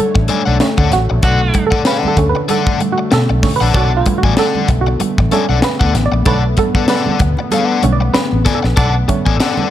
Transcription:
Already playing: D3 A3 C#5
0.00 A4
0.15 A1, muted overdriven electric guitar stroke, kick
0.28 A4 D5 G#5, closed hi-hat, high conga
0.46 B1 A4 D5 F#5
0.60 D3 A3 C#4, muted overdriven electric guitar stroke, snare, closed hi-hat
0.78 D2 A4 D5 F#5, kick
0.92 A1 F#4, muted overdriven electric guitar stroke, snare, closed hi-hat, muted conga, low conga
1.10 A#1, muted overdriven electric guitar stroke
1.23 B1 F#4 A4 D5 F#5, kick, closed hi-hat, muted conga
1.54 muted overdriven electric guitar stroke, kick, closed hi-hat, high conga
1.67 A4
1.71 A4 D5 F#5, muted fingered electric bass stroke, kick, high conga
1.85 G#4 B4 C#5 F5, snare, closed hi-hat
1.97 A4 D5 F#5
2.03 muted fingered electric bass stroke, high conga, low conga
2.08 A4
2.17 D2 D3 A3 C#4, muted overdriven electric guitar stroke, kick, closed hi-hat
2.29 B4
2.35 muted overdriven electric guitar stroke, low conga
2.48 A4 D5 F#5, closed hi-hat, muted conga, high conga
2.67 kick
2.80 muted overdriven electric guitar stroke, closed hi-hat, muted conga, high conga
2.92 F#4
2.98 muted overdriven electric guitar stroke
3.11 B2 A4, muted overdriven electric guitar stroke, snare, closed hi-hat, muted conga
3.29 B1, muted overdriven electric guitar stroke
3.43 D3 A3 C#4, kick, snare, open hi-hat, muted conga, low conga
3.56 B4
3.61 A#1 A4 D5 F#5
3.73 B1 D3 A3 B3 D4 F#4 A4 C#5 D5 F#5, kick, closed hi-hat
3.97 F4
4.06 muted overdriven electric guitar stroke, kick, closed hi-hat, high conga
4.18 F#4
4.23 A1 A4 D5 G#5, kick, high conga
4.37 A4 D5 F#5, snare, closed hi-hat, muted conga
4.55 high conga, low conga
4.68 B1, muted overdriven electric guitar stroke, kick, closed hi-hat, muted conga
4.81 F#4
4.87 muted overdriven electric guitar stroke, low conga
5.00 muted overdriven electric guitar stroke, muted fingered electric bass stroke, closed hi-hat, muted conga, high conga
5.18 A1, muted overdriven electric guitar stroke, kick
5.31 D3 A3 C#4 A4 D5 G#5, closed hi-hat, high conga
5.49 B1 A4 D5 F#5
5.62 B4, muted overdriven electric guitar stroke, snare, closed hi-hat
5.80 D2 A4 D5 F#5, kick
5.94 A1, muted overdriven electric guitar stroke, snare, closed hi-hat, muted conga, low conga
6.06 D5
6.12 A#1, muted overdriven electric guitar stroke
6.25 B1 D3 A3 D4 A4 B4 C#5 D5 F#5, kick, closed hi-hat, muted conga
6.57 A4, muted overdriven electric guitar stroke, kick, closed hi-hat, muted conga, high conga
6.75 A4 D5 F#5, muted fingered electric bass stroke, kick, high conga
6.88 A4 B4 D5 F#5, snare, closed hi-hat, muted conga
7.06 muted fingered electric bass stroke, high conga, low conga
7.19 D2, muted overdriven electric guitar stroke, kick, closed hi-hat, muted conga
7.37 muted overdriven electric guitar stroke, low conga
7.51 G#4 A4 C#5 F5, closed hi-hat, muted conga, high conga
7.64 A4 D5 F#5
7.82 B1 D3 A3 C#4, muted overdriven electric guitar stroke, closed hi-hat, high conga
7.93 D5
8.01 muted overdriven electric guitar stroke
8.13 B4, muted overdriven electric guitar stroke, muted fingered electric bass stroke, snare, closed hi-hat, muted conga
8.33 A1
8.45 A4 D5 G#5, kick, snare, closed hi-hat, muted conga, low conga
8.55 A4
8.63 A#1, muted overdriven electric guitar stroke, snare
8.76 B1 D4 A4 D5 F#5, kick, closed hi-hat, muted conga
9.08 D3 A3 C#4, muted overdriven electric guitar stroke, kick, closed hi-hat, high conga
9.26 A1 A4 D5 G#5, kick
9.40 A4 D5 F#5, snare, closed hi-hat
9.57 high conga, low conga

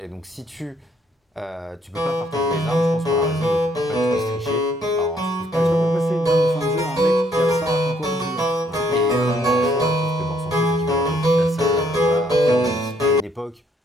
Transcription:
1.95 E3
2.33 C#3
2.51 D#3
2.69 E3
3.06 C#3
3.22 D#3
3.41 E3
3.75 D3
3.93 B2
4.11 A2
4.46 C#3
4.82 G#3
5.17 F#3
5.53 E3
6.26 D#3 B4
6.61 G#4
6.78 A#4
6.96 F#3 B4
7.32 E3 G#4
7.49 A#4
7.66 D#3 B4
8.03 F#3 A4
8.20 F#4
8.38 E3 E4
8.73 D#3 G#4
8.91 C#3
9.10 B2 D#5
9.28 A#2
9.44 B2 C#5
9.63 C#3
9.80 D#3 B4
10.51 E3 G#4
10.88 C#3
11.06 D#3
11.23 E3 B4
11.59 C#3 A4
11.77 D#3
11.94 E3 G#4
12.30 D3 B4
12.47 B2
12.64 A2 A4
13.00 C#3 G#4

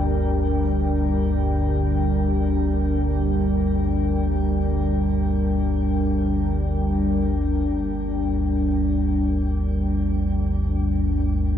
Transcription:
Already playing: G1 D2 G3 D4 A#4 G5
7.62 G1 D2

